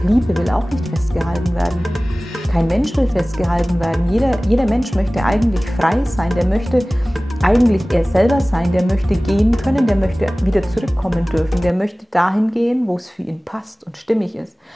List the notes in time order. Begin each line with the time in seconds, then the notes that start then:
Already playing: D#3 A#3 F4 F#4
0.11 D#2 A#3, shaker
0.21 mid tom, shaker
0.36 A#3, cross-stick, closed hi-hat, muted conga, shaker
0.46 D#4, kick, closed hi-hat, high conga, low conga, shaker
0.61 A#3, muted conga, shaker
0.71 D#2 F3, closed hi-hat, shaker
0.86 closed hi-hat, muted conga, high conga, shaker
0.96 F4, kick, closed hi-hat, shaker
1.10 C#2 A#3, mid tom, muted conga, high conga, shaker
1.21 cross-stick, closed hi-hat, mid tom, low conga, shaker
1.35 D#4, closed hi-hat, shaker
1.46 A#1, kick, closed hi-hat, reverse cymbal, muted conga, shaker
1.60 F4, closed hi-hat, shaker
1.65 closed hi-hat
1.71 D#2 F4, closed hi-hat, muted conga, shaker
1.85 G#3, cross-stick, closed hi-hat, shaker
1.95 A#3, kick, cross-stick, closed hi-hat, muted conga, shaker
2.10 D#2 F4, mid tom, shaker
2.20 high conga, shaker
2.35 G#4, cross-stick, closed hi-hat, muted conga, shaker
2.45 G#3 A#3 C#4, kick, closed hi-hat, high conga, shaker
2.59 A#3, high bongo, muted conga, shaker
2.70 A#1 F3, closed hi-hat, shaker
2.84 closed hi-hat, muted conga, high conga, shaker
2.94 F4, kick, closed hi-hat, shaker
3.09 G#1 A#3, muted conga, high conga, shaker
3.19 cross-stick, closed hi-hat, low bongo, low conga, shaker
3.34 D#4, closed hi-hat, shaker
3.44 A#1, kick, closed hi-hat, muted conga, high conga, low conga, shaker
3.59 F4, closed hi-hat, high bongo, shaker
3.64 closed hi-hat
3.69 A#1 F3, closed hi-hat, muted conga, shaker
3.83 closed hi-hat, mid tom, high conga, low conga, shaker
3.94 F4, kick, cross-stick, closed hi-hat, shaker
4.08 A#1 A#3, shaker
4.18 mid tom, high bongo, low bongo, shaker
4.33 A#3, cross-stick, closed hi-hat, low bongo, muted conga, shaker
4.43 kick, closed hi-hat, high conga, low conga, shaker
4.58 A#3, high bongo, muted conga, shaker
4.68 A#1 F3, closed hi-hat, shaker
4.82 closed hi-hat, muted conga, high conga, shaker
4.93 F4, kick, closed hi-hat, shaker
5.07 G#1 A#3, mid tom, muted conga, high conga, shaker
5.17 closed hi-hat, mid tom, low bongo, low conga, shaker
5.32 D#4, closed hi-hat, shaker
5.42 A#1, kick, closed hi-hat, muted conga, shaker
5.56 F4, closed hi-hat, high bongo, shaker
5.62 closed hi-hat
5.67 A#1 F3, closed hi-hat, muted conga, shaker
5.81 cross-stick, closed hi-hat, shaker
5.92 F4, kick, cross-stick, closed hi-hat, muted conga, shaker
6.06 A#1 A#3, mid tom, high bongo, shaker
6.17 shaker
6.31 A#3, cross-stick, closed hi-hat, muted conga, shaker
6.41 D#3 F4 F#4, kick, closed hi-hat, high conga, shaker
6.55 A#3, high bongo, muted conga, shaker
6.66 D#2 F3, closed hi-hat, shaker
6.80 closed hi-hat, muted conga, high conga, shaker
6.91 F4, kick, closed hi-hat, shaker
7.05 C#2 A#3, muted conga, high conga, shaker
7.16 cross-stick, closed hi-hat, low bongo, low conga, shaker
7.30 D#4, closed hi-hat, shaker
7.40 D#2, kick, closed hi-hat, muted conga, high conga, low conga, shaker
7.55 F4, closed hi-hat, high bongo, shaker
7.60 closed hi-hat
7.65 D#2 F3, closed hi-hat, muted conga, shaker
7.80 closed hi-hat, mid tom, high conga, low conga, shaker
7.90 F4, kick, cross-stick, closed hi-hat, shaker
8.05 D#2 A#3, shaker
8.15 mid tom, high bongo, low bongo, shaker
8.29 A#3, cross-stick, closed hi-hat, low bongo, muted conga, shaker
8.40 kick, closed hi-hat, high conga, low conga, shaker
8.54 A#3, high bongo, muted conga, shaker
8.65 D#2 F3, closed hi-hat, shaker
8.79 closed hi-hat, muted conga, high conga, shaker
8.89 F4, kick, closed hi-hat, shaker
9.04 C#2 A#3, kick, mid tom, muted conga, high conga, shaker
9.13 closed hi-hat, mid tom, low bongo, low conga, shaker
9.29 D#4, closed hi-hat, shaker
9.39 D#2, kick, closed hi-hat, muted conga, shaker
9.53 F4, closed hi-hat, high bongo, shaker
9.59 closed hi-hat
9.64 D#2 G#3, closed hi-hat, muted conga, shaker
9.78 cross-stick, closed hi-hat, shaker
9.89 A#3, kick, cross-stick, closed hi-hat, muted conga, shaker
10.03 D#2 C#4, mid tom, high bongo, shaker
10.14 shaker
10.28 A#3, cross-stick, closed hi-hat, muted conga, shaker
10.38 G#3 C#4, kick, closed hi-hat, high conga, shaker
10.52 A#3, high bongo, muted conga, shaker
10.63 A#1 F3, closed hi-hat, shaker
10.77 closed hi-hat, muted conga, high conga, shaker
10.88 F4, kick, closed hi-hat, shaker
11.02 G#1 A#3, muted conga, high conga, shaker
11.12 cross-stick, closed hi-hat, low bongo, low conga, shaker
11.27 D#4, closed hi-hat, shaker
11.37 A#1, kick, closed hi-hat, muted conga, high conga, low conga, shaker
11.52 F4, closed hi-hat, high bongo, shaker
11.57 closed hi-hat
11.62 A#1 F3, closed hi-hat, muted conga, shaker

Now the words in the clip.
Liebe will auch nicht festgehalten werden. Kein Mensch will festgehalten werden. Jeder, jeder Mensch möchte eigentlich frei sein. Der möchte eigentlich er selber sein. Der möchte gehen können. Der möchte wieder zurückkommen dürfen. Der möchte dahin gehen, wo es für ihn passt und stimmig ist.